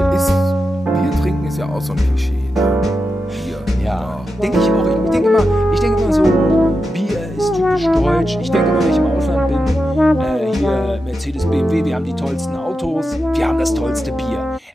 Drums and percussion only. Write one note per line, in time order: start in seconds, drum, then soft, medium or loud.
0.01 kick medium
0.27 snare medium
0.27 hi-hat pedal medium
1.11 brush sweep soft
1.11 snare soft
1.97 snare medium
1.97 hi-hat pedal medium
2.56 snare soft
2.83 brush sweep medium
2.83 snare soft
3.67 snare medium
3.67 hi-hat pedal medium
4.26 snare soft
4.52 brush sweep soft
4.52 snare soft
5.38 snare medium
5.38 hi-hat pedal medium
5.97 snare soft
6.24 brush sweep medium
6.24 snare soft
6.83 snare soft
7.09 snare medium
7.09 hi-hat pedal medium
7.95 brush sweep soft
7.95 snare soft
8.80 snare medium
8.80 hi-hat pedal medium
9.66 brush sweep soft
9.66 snare soft
10.53 snare medium
10.53 hi-hat pedal medium
11.13 snare soft
11.40 brush sweep soft
11.40 snare soft
12.26 snare soft
12.26 hi-hat pedal soft
13.11 brush sweep soft
13.11 snare soft
13.97 snare soft
13.97 hi-hat pedal soft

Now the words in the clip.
Ist, Bier trinken ist ja auch so ein Klischee, ne? Bier. Ja, denke ich auch. Ich, ich denke immer, ich denke immer so, Bier ist typisch deutsch. Ich denke immer, wenn ich im Ausland bin, äh, hier Mercedes, BMW, wir haben die tollsten Autos, wir haben das tollste Bier.